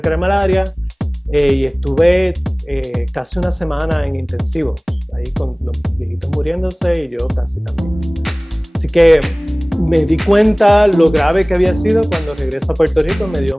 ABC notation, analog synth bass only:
X:1
M:4/4
L:1/16
Q:"Swing 16ths" 1/4=124
K:Dm
V:1 name="Analog synth bass" clef=bass
D,,3 D,, z2 A,,, z3 A,,, D,,, z2 C,,2 | D,,3 D,, z2 A,,, z4 A,,,4- A,,, | F,,3 F,, z2 C,, z3 C,, F,,, z2 D,,2 | F,,3 F,, z2 C,, z4 C,,3 A,, C,, |
D,,3 D,, z2 A,,, z3 A,,, D,,, z2 C,,2 | D,,3 D,, z2 A,,, z4 A,,,4- A,,, | F,,3 F,, z2 C,, z3 C,, F,,, z2 D,,2 |]